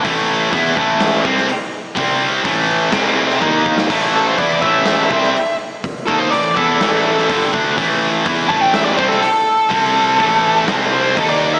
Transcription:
<<
  \new Staff \with { instrumentName = "Lead electric guitar" } { \time 4/4 \key a \minor \tempo 4 = 124 r1 | r1 | r8 a'16 c''16 d''8 e''2 r8 | r8 a'16 c''16 d''8 a'2 r8 |
r4. a''16 g''16 e''16 d''16 c''16 a'16 a'4~ | a'2 r8 c''8 a'16 d''8 e''16 | }
  \new Staff \with { instrumentName = "Distorted electric guitar" } { \clef bass \time 4/4 \key a \minor <a, e a>4 <e b e'>8 <a, e a>4 <c g c'>8 r4 | <c g c'>4 <a, e a>4 <c g c'>4 <dis ais dis'>4 | <a, e a>4 <e b e'>8 <a, e a>4 <c g c'>8 r4 | r8 <dis bes dis'>8 <a, e>8 <e b e'>8 <a, e a>4 <g, d g>8 <d a d'>8 |
<a, e a>4 <e b e'>8 <a, e a>4 <c g c'>8 r4 | <c g c'>4 <a, e a>4 <c g c'>4 <dis ais dis'>4 | }
  \new Staff \with { instrumentName = "Distorted electric guitar" } { \clef bass \time 4/4 \key a \minor <a, e a>4 <e b e'>8 <a, e a>4 <c g c'>8 r4 | <c g c'>4 <a, e a>4 <c g c'>4 <dis ais dis'>4 | <a, e a>4 <e b e'>8 <a, e a>4 <c g c'>8 r4 | r8 <dis bes dis'>8 <a, e>8 <e b e'>8 <a, e a>4 <g, d g>8 <d a d'>8 |
<a, e a>4 <e b e'>8 <a, e a>4 <c g c'>8 r4 | <c g c'>4 <a, e a>4 <c g c'>4 <dis ais dis'>4 | }
  \new Staff \with { instrumentName = "Picked electric bass" } { \clef bass \time 4/4 \key a \minor a,,4 e,8 a,,4 c,8 r4 | c,4 a,,4 c,4 dis,4 | a,,4 e,8 a,,4 c,8 r4 | r8 dis,8 a,,8 e,8 a,,4 g,,8 d,8 |
a,,4 e,8 a,,4 c,8 r4 | c,4 a,,4 c,4 dis,4 | }
  \new DrumStaff \with { instrumentName = "Drums" } \drummode { \time 4/4 <hho bd>4 <hho bd>8 bd8 <hho sn>8 bd16 sn16 hho4 | <hho bd>4 <hho bd>4 <hho bd sn>8. sn16 bd8 bd16 sn16 | <cymc bd>4 <hho bd>8 bd8 <hho sn>8 bd16 sn16 hho4 | <hho bd>8 bd8 hho8 bd8 <hho sn>8. sn16 <hho bd>8 bd8 |
<hho bd>4 <hho bd>8 bd8 <hho sn>8 bd16 sn16 hho4 | <hho bd>4 <hho bd>4 <hho bd sn>4 <hho bd>4 | }
>>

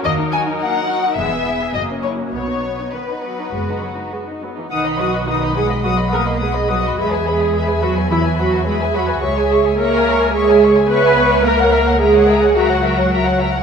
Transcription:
<<
  \new Staff \with { instrumentName = "Violin section" } { \time 4/4 \key b \major \tempo 4 = 106 dis''8 gis''8 fis''4 e''4 dis''8 cis''8 | cis''4 b'2 r4 | dis'''16 b''16 dis'''16 b''16 dis'''16 b''16 dis'''16 b''16 dis'''16 b''16 dis'''16 b''16 dis'''16 b''16 dis'''16 b''16 | b''16 gis''16 b''16 gis''16 b''16 gis''16 b''16 gis''16 b''16 gis''16 b''16 gis''16 b''16 gis''16 b''16 gis''16 |
cis'''16 gis''16 cis'''16 gis''16 cis'''16 gis''16 cis'''16 gis''16 cis'''16 gis''16 cis'''16 gis''16 cis'''16 gis''16 cis'''16 gis''16 | ais''16 fis''16 ais''16 fis''16 ais''16 fis''16 ais''16 fis''16 ais''16 fis''16 ais''16 fis''16 ais''16 fis''16 ais''16 fis''16 | }
  \new Staff \with { instrumentName = "Violin section" } { \time 4/4 \key b \major << { ais'2 gis'2~ | gis'4 fis'2~ fis'8 r8 | <b' fis''>16 dis''16 <b' fis''>16 dis''16 <b' fis''>16 dis''16 <b' fis''>16 dis''16 <b' fis''>16 dis''16 <b' fis''>16 dis''16 <b' fis''>16 dis''16 <b' fis''>16 dis''16 | <b' e''>16 <b' e''>16 <b' e''>16 <b' e''>16 <b' e''>16 <b' e''>16 <b' e''>16 <b' e''>16 <b' e''>16 <b' e''>16 <b' e''>16 <b' e''>16 <b' e''>16 <b' e''>16 <b' e''>16 <b' e''>16 |
<cis'' e''>16 <cis'' e''>16 <cis'' e''>16 <cis'' e''>16 <cis'' e''>16 <cis'' e''>16 <cis'' e''>16 <cis'' e''>16 <cis'' e''>16 <cis'' e''>16 <cis'' e''>16 <cis'' e''>16 <cis'' e''>16 <cis'' e''>16 <cis'' e''>16 <cis'' e''>16 | <ais' e''>16 <cis'' fis''>16 <ais' e''>16 <cis'' fis''>16 <ais' e''>16 <cis'' fis''>16 <ais' e''>16 <cis'' fis''>16 <ais' e''>16 <cis'' fis''>16 <ais' e''>16 <cis'' fis''>16 <ais' e''>16 <cis'' fis''>16 <ais' e''>16 <cis'' fis''>16 | } \\ { ais16 dis'16 fis'16 dis'16 ais16 dis'16 fis'16 dis'16 gis16 b16 e'16 gis'16 ais16 cis'16 e'16 cis'16 | b16 dis'16 b16 dis'16 b16 dis'16 b16 dis'16 b16 dis'16 b16 dis'16 b16 dis'16 b16 dis'16 | r1 | r1 |
r1 | r1 | } >> }
  \new Staff \with { instrumentName = "Viola section" } { \time 4/4 \key b \major << { dis'2 b4 ais4 | b4 dis8 fis8 gis8 fis8 gis8 fis16 e16 | dis'8 fis'8 dis'8 gis'8 fis'8 ais'8 gis'8 fis'8 | gis'8 gis'4 fis'8 e'8 fis'8 gis'8 fis'8 |
gis'4 ais'4 gis'4 b'4 | ais'4 gis'4 fis'4. r8 | } \\ { fis2 b4 fis4~ | fis4 r2. | r1 | r1 |
r1 | r1 | } >> }
  \new Staff \with { instrumentName = "Cello section" } { \clef bass \time 4/4 \key b \major dis,4 r4 e,4 fis,4 | b,4 r4 fis,4 r4 | dis8 fis8 dis8 gis8 fis8 ais8 gis8 fis8 | gis8 gis4 fis8 e8 fis8 gis8 fis8 |
gis4 ais4 gis4 b4 | ais4 gis4 fis4. r8 | }
  \new Staff \with { instrumentName = "Double bass section" } { \clef bass \time 4/4 \key b \major dis,4 r4 e,,4 fis,,4 | b,,4 r4 fis,,4 r4 | b,,1 | e,1 |
cis,1~ | cis,1 | }
>>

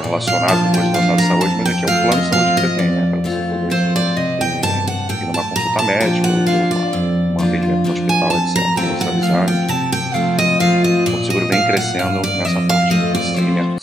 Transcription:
<<
  \new Staff \with { instrumentName = "Steel-string acoustic guitar" } { \time 3/4 \key f \mixolydian \tempo 4 = 130 d''8 f''8 a''8 g''8 f''8 bes''8 | a''8 g''8 f''8 ees''8 f''8 ees''8 | d''4 r4 c''8 d''8 | ees''8 g''8 a''8 ges''8 g''8 a''8 |
bes''8 a''8 g''8 ges''8 f''8 d''8~ | d''2 r8 aes''8 | a''8 bes''8 g''8 ges''8 f''8 g''8 | a''8 g''8 f''8 ees''8 f''8 ees''8 |
d''8 ees''8 f''8 ges''8 f''8 d''8 | ees''8 f''8 ees''8 d''8 c''8. r16 | }
  \new Staff \with { instrumentName = "Steel-string acoustic guitar" } { \time 3/4 \key f \mixolydian << { r4 <f bes d' f'>8 <d' f'>8 <f bes d' f'>4 | r4 <f a c' f'>8 <c' f'>8 <f a c' f'>4 | r4 <f a c' f'>4 <f a c' f'>4 | r2. |
r4 <f bes d' f'>4 <f bes d' f'>8 <d' f'>8 | r4 <f bes d' f'>8 <d' f'>8 <f bes d' f'>4 | r4 <f a c' f'>4 <f a c' f'>4 | r4 <f a c' f'>4 <f a c' f'>4 |
r2. | r4 <f a c' f'>8 <c' f'>8 <f a c' f'>4 | } \\ { bes,2 r4 | f,2 r4 | f,2 r4 | c4 g,4 a,4 |
bes,2 r4 | f,2 r4 | f,2 r4 | c2 r4 |
bes,4 a,4 g,4 | f,2 r4 | } >> }
>>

